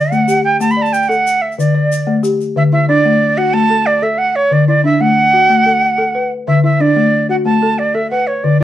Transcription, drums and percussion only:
0.12 shaker
0.28 shaker
0.61 shaker
0.70 shaker
0.86 shaker
0.94 shaker
1.02 shaker
1.11 shaker
1.27 shaker
1.52 shaker
1.60 shaker
1.92 shaker
2.24 shaker
2.41 shaker

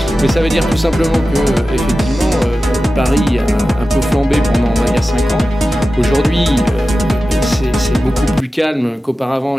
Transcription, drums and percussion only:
0.08 open hi-hat
0.19 closed hi-hat, mid tom
0.29 kick, closed hi-hat
0.40 mid tom
0.50 mid tom, open hi-hat
0.61 closed hi-hat
0.72 kick, closed hi-hat
0.93 kick, open hi-hat
1.04 closed hi-hat
1.14 kick, closed hi-hat
1.25 mid tom
1.35 open hi-hat
1.47 closed hi-hat, mid tom
1.57 kick, closed hi-hat
1.78 open hi-hat
1.89 closed hi-hat, mid tom
1.99 kick, closed hi-hat, crash
2.21 mid tom, open hi-hat
2.32 closed hi-hat
2.42 kick, closed hi-hat
2.63 open hi-hat
2.74 closed hi-hat
2.84 kick, closed hi-hat
2.96 mid tom
3.06 open hi-hat
3.17 closed hi-hat, mid tom
3.27 kick, closed hi-hat
3.48 open hi-hat
3.59 closed hi-hat, mid tom
3.69 kick, closed hi-hat
3.91 mid tom, open hi-hat
4.02 closed hi-hat
4.12 kick, closed hi-hat
4.33 kick, open hi-hat
4.45 closed hi-hat
4.54 kick, closed hi-hat
4.66 mid tom
4.76 open hi-hat
4.87 closed hi-hat, mid tom
4.97 kick, closed hi-hat
5.18 open hi-hat
5.30 closed hi-hat, mid tom
5.40 kick, closed hi-hat
5.61 mid tom, open hi-hat
5.72 closed hi-hat
5.82 kick, closed hi-hat
6.03 open hi-hat
6.15 closed hi-hat
6.25 kick, closed hi-hat
6.36 mid tom
6.46 open hi-hat
6.57 closed hi-hat, mid tom
6.67 kick, closed hi-hat
6.88 open hi-hat
7.00 closed hi-hat, mid tom
7.10 kick, closed hi-hat
7.21 mid tom
7.31 mid tom, open hi-hat
7.42 closed hi-hat
7.52 kick, closed hi-hat
7.74 kick, open hi-hat
7.85 closed hi-hat
7.95 kick, closed hi-hat
8.06 mid tom
8.16 open hi-hat
8.27 closed hi-hat, mid tom

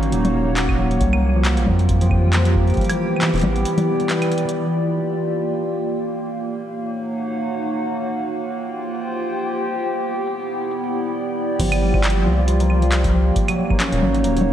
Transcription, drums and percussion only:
0.03 closed hi-hat
0.12 closed hi-hat
0.25 closed hi-hat, low conga
0.57 clap, closed hi-hat
0.69 kick, claves
0.91 closed hi-hat
1.01 kick, closed hi-hat
1.13 claves
1.45 clap, closed hi-hat
1.57 closed hi-hat
1.67 kick, low conga
1.79 closed hi-hat
1.89 kick, closed hi-hat
2.01 closed hi-hat
2.11 kick, claves
2.33 clap, closed hi-hat
2.45 closed hi-hat
2.55 kick
2.67 closed hi-hat
2.70 closed hi-hat
2.74 kick, closed hi-hat
2.77 closed hi-hat
2.81 closed hi-hat
2.85 closed hi-hat
2.90 closed hi-hat, claves
3.16 claves
3.21 clap, closed hi-hat
3.34 closed hi-hat
3.36 closed hi-hat
3.38 closed hi-hat
3.39 closed hi-hat
3.41 closed hi-hat, low conga
3.56 closed hi-hat
3.65 closed hi-hat
3.78 closed hi-hat, low conga
4.00 closed hi-hat
4.10 clap, closed hi-hat
4.22 closed hi-hat, claves
4.32 closed hi-hat
4.38 closed hi-hat
4.49 closed hi-hat
4.54 closed hi-hat
4.66 closed hi-hat
4.98 closed hi-hat
5.10 closed hi-hat
5.32 closed hi-hat
5.42 closed hi-hat
5.54 closed hi-hat
5.86 closed hi-hat
6.20 closed hi-hat
6.30 closed hi-hat
6.42 closed hi-hat
6.86 closed hi-hat
7.09 closed hi-hat
7.18 closed hi-hat
7.31 closed hi-hat
7.62 closed hi-hat
7.75 closed hi-hat
7.97 closed hi-hat
8.06 closed hi-hat
8.19 closed hi-hat
8.51 closed hi-hat
8.63 closed hi-hat
8.85 closed hi-hat
8.95 closed hi-hat
9.01 closed hi-hat
9.39 closed hi-hat
9.51 closed hi-hat
9.73 closed hi-hat
9.83 closed hi-hat
9.95 closed hi-hat
9.98 closed hi-hat
10.00 closed hi-hat
10.03 closed hi-hat
10.05 closed hi-hat
10.08 closed hi-hat
10.11 closed hi-hat
10.14 closed hi-hat
10.27 closed hi-hat
10.39 closed hi-hat
10.62 closed hi-hat
10.71 closed hi-hat
10.84 closed hi-hat
11.06 closed hi-hat
11.08 closed hi-hat
11.12 closed hi-hat
11.60 kick, closed hi-hat, crash
11.72 closed hi-hat, claves
11.94 kick, claves
12.04 clap, closed hi-hat
12.10 closed hi-hat
12.48 closed hi-hat
12.60 closed hi-hat
12.70 claves
12.82 closed hi-hat
12.92 clap, closed hi-hat
13.04 kick, closed hi-hat
13.36 kick, closed hi-hat
13.48 closed hi-hat, claves
13.70 kick, claves
13.80 clap, closed hi-hat
13.92 closed hi-hat
14.02 low conga
14.14 closed hi-hat
14.24 closed hi-hat
14.37 closed hi-hat
14.41 low conga

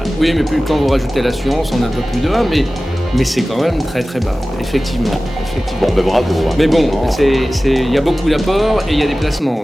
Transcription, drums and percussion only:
0.05 snare, closed hi-hat
0.26 closed hi-hat
0.36 kick
0.47 closed hi-hat, low woodblock
0.68 closed hi-hat
0.88 kick, closed hi-hat
0.99 closed hi-hat
1.09 closed hi-hat, low woodblock
1.30 closed hi-hat
1.51 open hi-hat
1.72 snare, closed hi-hat
1.82 low woodblock
1.93 closed hi-hat
2.03 low woodblock
2.14 closed hi-hat
2.24 kick
2.34 closed hi-hat, low woodblock
2.55 kick, closed hi-hat
2.66 closed hi-hat
2.76 closed hi-hat, low woodblock
2.97 closed hi-hat
3.18 open hi-hat
3.39 snare, closed hi-hat
3.59 closed hi-hat
3.70 kick
3.80 closed hi-hat, low woodblock
3.91 closed hi-hat
4.01 closed hi-hat
4.22 kick, closed hi-hat
4.33 closed hi-hat
4.43 closed hi-hat, low woodblock
4.64 closed hi-hat
4.84 open hi-hat
5.05 snare, closed hi-hat
5.16 low woodblock
5.26 closed hi-hat
5.37 low woodblock
5.47 closed hi-hat
5.57 kick
5.68 closed hi-hat, low woodblock
5.89 kick, closed hi-hat
5.99 closed hi-hat
6.09 closed hi-hat, low woodblock
6.30 closed hi-hat
6.51 open hi-hat
6.72 snare, closed hi-hat
6.93 closed hi-hat
7.03 kick
7.14 closed hi-hat, low woodblock
7.34 closed hi-hat
7.55 kick, closed hi-hat
7.66 closed hi-hat
7.76 closed hi-hat, low woodblock
7.97 closed hi-hat
8.18 open hi-hat
8.38 snare, closed hi-hat
8.49 low woodblock
8.59 closed hi-hat
8.70 low woodblock
8.80 closed hi-hat
8.91 kick
9.01 closed hi-hat, low woodblock
9.22 kick, closed hi-hat
9.32 closed hi-hat

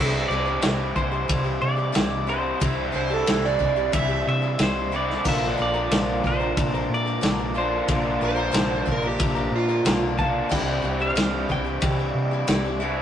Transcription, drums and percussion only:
0.62 snare, ride bell
0.96 kick
1.29 kick, ride bell
1.95 snare, ride bell
2.61 kick, ride bell
3.27 snare, ride bell
3.44 snare
3.61 kick
3.93 kick, ride bell
4.59 snare, ride bell
5.10 snare
5.25 kick, crash
5.91 snare, ride bell
6.24 kick
6.57 kick, ride bell
7.23 snare, ride bell
7.88 kick, ride bell
8.54 snare, ride bell
8.87 kick
9.20 kick, ride bell
9.86 snare, ride bell
10.19 kick
10.51 kick, crash
11.17 snare, ride bell
11.50 kick
11.82 kick, ride bell
12.48 snare, ride bell

